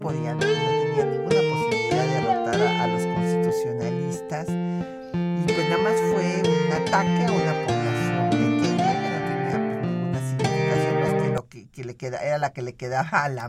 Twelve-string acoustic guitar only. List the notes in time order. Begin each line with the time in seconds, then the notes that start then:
0.41 A4
1.02 G4
1.31 A#4
1.72 A4
1.91 G4
2.35 F4
2.53 A4
5.48 A4
6.44 A#4
6.86 A4
7.27 G4
7.68 F4
8.32 D4
8.64 F4
8.79 G4
10.39 A4
10.44 G4